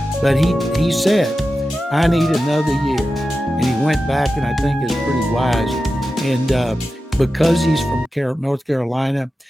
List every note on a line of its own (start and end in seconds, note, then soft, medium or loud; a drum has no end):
0.00 0.13 G#1 medium
0.00 0.38 A#3 medium
0.00 0.39 D#4 medium
0.00 0.39 G#4 medium
0.00 0.39 A#4 medium
0.00 0.40 D#5 medium
0.00 0.13 G#5 loud
0.12 0.24 G1 medium
0.12 1.04 C#5 medium
0.12 closed hi-hat medium
0.29 0.40 G#1 medium
0.42 0.66 A#1 loud
0.42 2.94 A#3 medium
0.42 2.94 C#4 medium
0.42 2.94 F4 medium
0.42 2.95 G#4 medium
0.42 0.50 A#4 soft
0.42 kick loud
0.42 closed hi-hat medium
0.51 2.98 C#5 medium
0.59 snare soft
0.74 0.99 A#1 medium
0.74 kick medium
0.74 closed hi-hat medium
1.07 1.68 C#5 medium
1.07 snare medium
1.07 closed hi-hat medium
1.24 snare soft
1.38 1.74 C#2 medium
1.38 kick medium
1.38 closed hi-hat medium
1.70 2.18 F5 medium
1.70 closed hi-hat medium
2.02 2.26 A#1 medium
2.02 kick medium
2.02 closed hi-hat medium
2.18 2.38 D#5 medium
2.18 snare soft
2.34 2.95 A#5 loud
2.34 snare loud
2.34 closed hi-hat medium
2.67 2.90 C2 medium
2.67 closed hi-hat medium
2.93 4.85 G#3 medium
2.93 3.01 G5 medium
2.98 3.33 C#2 loud
2.98 4.86 C#4 medium
2.98 4.86 E4 medium
2.98 4.86 G#4 medium
2.98 4.87 C#5 medium
2.98 3.66 G#5 loud
2.98 kick loud
2.98 closed hi-hat medium
3.15 snare soft
3.30 closed hi-hat medium
3.47 3.70 E2 medium
3.62 4.27 G5 loud
3.62 snare medium
3.62 closed hi-hat medium
3.93 4.17 D#2 medium
3.93 kick medium
3.93 closed hi-hat medium
4.26 4.87 G#5 loud
4.26 kick medium
4.26 closed hi-hat medium
4.42 4.54 C#2 medium
4.58 4.81 C#3 loud
4.58 kick medium
4.58 closed hi-hat medium
4.88 5.01 C#2 medium
4.88 5.53 B3 medium
4.88 5.53 D#4 medium
4.88 5.53 E4 medium
4.88 5.53 G#4 soft
4.88 4.96 B4 medium
4.88 5.25 B5 loud
4.88 snare loud
4.88 closed hi-hat medium
4.97 5.57 C#5 medium
5.06 5.17 E2 medium
5.21 5.33 G#1 medium
5.21 6.50 A#5 loud
5.21 closed hi-hat medium
5.37 5.54 A#1 medium
5.51 5.77 C2 loud
5.51 7.39 A#3 medium
5.51 7.40 C4 medium
5.51 5.59 D4 soft
5.51 7.41 G4 medium
5.51 7.41 C5 medium
5.51 kick loud
5.51 closed hi-hat medium
5.59 7.43 D#4 medium
5.70 snare soft
5.85 6.09 C2 medium
5.85 kick medium
5.85 closed hi-hat medium
6.01 snare soft
6.17 snare medium
6.17 closed hi-hat medium
6.48 6.83 A#1 medium
6.48 kick medium
6.48 closed hi-hat medium
6.80 closed hi-hat medium
7.12 7.45 C2 medium
7.12 kick medium
7.12 closed hi-hat medium
7.43 7.68 D#2 medium
7.43 8.05 A#3 medium
7.43 8.05 D#4 soft
7.43 8.05 F4 soft
7.43 8.05 G4 soft
7.43 8.05 C#5 medium
7.43 8.05 A#5 loud
7.43 snare loud
7.43 closed hi-hat medium
7.77 8.00 G1 medium
7.77 closed hi-hat medium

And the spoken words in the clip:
But he he said, "I need another year," and he went back, and I think is pretty wise. And uh, because he's from North Carolina,